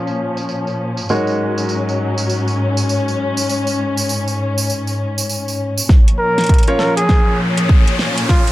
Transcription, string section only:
0.00 1.05 A#2 medium
0.00 1.05 F3 medium
0.00 1.05 C#4 medium
1.09 5.85 G#2 medium
1.09 3.47 F#3 medium
1.09 5.85 C#4 medium
5.89 8.52 A#2 medium
5.89 8.52 F3 medium
5.89 8.52 C#4 medium

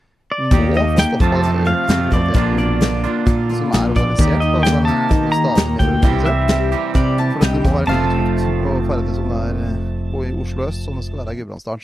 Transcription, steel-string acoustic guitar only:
0.51 0.74 D#3 medium
0.51 0.75 A#3 medium
0.51 0.74 D#4 medium
0.51 0.72 G4 medium
0.74 0.96 A#3 soft
0.74 0.97 D#4 soft
0.74 0.97 G4 soft
0.96 1.20 D#3 medium
0.96 1.20 A#3 medium
0.96 1.20 D#4 medium
0.96 1.19 G4 medium
1.19 1.41 F3 soft
1.19 1.42 A3 soft
1.19 1.43 C4 soft
1.19 1.43 F4 soft
1.43 1.66 F3 medium
1.43 1.66 A3 medium
1.43 1.65 C4 medium
1.43 1.64 F4 medium
1.65 1.88 F3 soft
1.65 1.88 A3 soft
1.65 1.88 C4 soft
1.65 1.89 F4 medium
1.88 2.11 F2 medium
1.88 2.12 C3 medium
1.88 2.12 F3 medium
1.88 2.12 A3 medium
1.88 2.11 C4 medium
1.88 2.09 F4 medium
2.11 2.33 F3 soft
2.11 2.34 A3 soft
2.11 2.34 C4 soft
2.11 2.34 F4 medium
2.34 2.57 A#2 medium
2.34 2.57 F3 medium
2.34 2.58 A#3 medium
2.34 2.58 D4 medium
2.34 2.56 F4 medium
2.57 2.80 A#3 soft
2.57 2.81 D4 soft
2.57 2.81 F4 soft
2.81 3.04 A#2 medium
2.81 3.04 F3 medium
2.81 3.04 A#3 medium
2.81 3.04 D4 medium
2.81 3.02 F4 medium
3.04 3.26 A#3 soft
3.04 3.27 D4 soft
3.04 3.27 F4 medium
3.26 3.49 F3 medium
3.26 3.50 A#3 medium
3.26 3.50 D4 medium
3.26 3.48 F4 medium
3.49 3.72 A#3 medium
3.49 3.73 D4 medium
3.49 3.73 F4 medium
3.72 3.96 A#2 medium
3.72 3.96 F3 medium
3.72 3.96 A#3 medium
3.72 3.95 D4 medium
3.72 3.94 F4 loud
3.95 4.17 A#3 soft
3.95 4.19 D4 soft
3.95 4.18 F4 medium
4.18 4.41 D#3 medium
4.18 4.42 A#3 medium
4.18 4.41 D#4 medium
4.18 4.40 G4 medium
4.41 4.64 A#3 soft
4.41 4.65 D#4 soft
4.41 4.64 G4 soft
4.64 4.88 D#3 medium
4.64 4.88 A#3 medium
4.64 4.87 D#4 medium
4.64 4.86 G4 medium
4.87 5.09 A#3 soft
4.87 5.10 D#4 soft
4.87 5.11 G4 medium
5.09 5.33 D#3 medium
5.09 5.34 A#3 medium
5.09 5.33 D#4 medium
5.09 5.31 G4 medium
5.33 5.55 A#3 soft
5.33 5.55 D#4 soft
5.33 5.56 G4 soft
5.55 5.79 D#3 medium
5.55 5.80 A#3 medium
5.55 5.80 D#4 medium
5.55 5.78 G4 medium
5.79 6.02 A#3 soft
5.79 6.03 D#4 soft
5.79 6.03 G4 medium
6.02 6.26 C3 medium
6.02 6.26 G3 medium
6.02 6.26 C4 medium
6.02 6.25 E4 medium
6.02 6.24 G4 medium
6.25 6.49 C4 soft
6.25 6.49 E4 soft
6.25 6.49 G4 medium
6.49 6.72 C3 medium
6.49 6.72 G3 medium
6.49 6.73 C4 medium
6.49 6.72 E4 medium
6.49 6.70 G4 medium
6.71 6.93 C4 soft
6.71 6.95 E4 medium
6.71 6.95 G4 soft
6.94 7.18 G3 medium
6.94 7.18 C4 medium
6.94 7.18 E4 medium
6.94 7.17 G4 medium
7.18 7.41 C4 soft
7.18 7.41 E4 medium
7.18 7.41 G4 medium
7.41 7.64 C3 medium
7.41 7.65 G3 medium
7.41 7.65 C4 medium
7.41 7.65 E4 medium
7.41 7.64 G4 medium
7.65 7.89 C4 soft
7.65 7.89 E4 soft
7.65 7.88 G4 medium
7.86 11.36 F2 medium
7.86 11.37 C3 medium
7.86 11.39 F3 medium
7.91 11.41 A3 medium
7.91 11.43 C4 medium
7.91 11.44 A4 medium

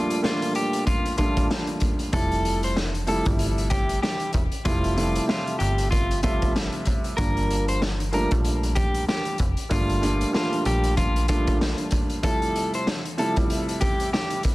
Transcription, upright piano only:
0.00 0.21 A#2 medium
0.00 0.21 F3 medium
0.00 0.21 G3 medium
0.00 0.22 A3 medium
0.00 0.22 D4 loud
0.22 1.11 A#2 loud
0.22 1.12 F3 medium
0.22 1.12 G3 medium
0.22 1.12 A3 medium
0.22 1.12 D4 loud
1.18 2.06 A#2 medium
1.18 2.06 F3 medium
1.18 2.07 G3 medium
1.18 2.07 A3 medium
1.18 2.07 D4 loud
2.12 2.87 C3 medium
2.12 2.87 F3 medium
2.12 2.87 G3 medium
2.12 2.87 A3 medium
2.12 2.87 E4 loud
3.07 4.39 C3 medium
3.07 4.39 F3 medium
3.07 4.39 G3 medium
3.07 4.39 A3 medium
3.07 4.39 E4 loud
4.65 4.94 C3 loud
4.65 4.95 F3 medium
4.65 4.95 G3 medium
4.65 4.95 A3 medium
4.65 4.95 E4 loud
4.96 5.26 C3 medium
4.96 5.26 F3 medium
4.96 5.26 G3 medium
4.96 5.27 A3 medium
4.96 5.27 E4 medium
5.27 6.16 C3 medium
5.27 6.17 F3 medium
5.27 6.17 G3 medium
5.27 6.17 A3 medium
5.27 6.17 E5 medium
6.23 7.12 C3 loud
6.23 7.12 F3 medium
6.23 7.12 G3 medium
6.23 7.12 A3 medium
6.23 7.12 E5 loud
7.18 7.92 A#2 medium
7.18 7.92 F3 medium
7.18 7.92 G3 medium
7.18 7.93 A#3 medium
7.18 7.93 D4 loud
8.12 9.44 A#2 medium
8.12 9.44 F3 loud
8.12 9.44 G3 medium
8.12 9.44 A3 medium
8.12 9.45 D4 medium
9.69 9.99 A#2 medium
9.69 10.00 F3 medium
9.69 10.00 G3 medium
9.69 10.00 A3 medium
9.69 10.00 D4 loud
10.02 10.31 A#2 medium
10.02 10.32 F3 medium
10.02 10.32 G3 medium
10.02 10.32 A3 medium
10.02 10.32 D4 loud
10.33 11.22 A#2 loud
10.33 11.22 F3 medium
10.33 11.22 G3 medium
10.33 11.22 A3 medium
10.33 11.23 D4 loud
11.28 12.17 A#2 medium
11.28 12.17 F3 medium
11.28 12.17 G3 medium
11.28 12.17 A3 medium
11.28 12.18 D4 loud
12.23 12.97 C3 medium
12.23 12.97 F3 medium
12.23 12.98 G3 medium
12.23 12.98 A3 medium
12.23 12.98 E4 loud
13.17 14.49 C3 medium
13.17 14.50 F3 medium
13.17 14.50 G3 medium
13.17 14.50 A3 medium
13.17 14.50 E4 loud

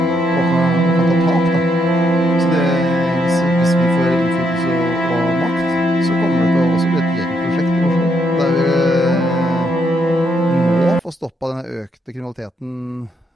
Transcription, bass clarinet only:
0.00 0.11 E3 medium
0.10 0.71 F3 medium
0.70 1.90 E3 medium
1.89 3.06 F3 medium
3.07 4.84 F3 medium
7.82 7.89 F3 medium
7.87 9.10 E3 loud
9.08 9.15 F3 medium
9.14 9.22 G3 medium
9.21 9.68 F3 medium
9.67 10.27 E3 medium
10.26 10.99 F3 loud

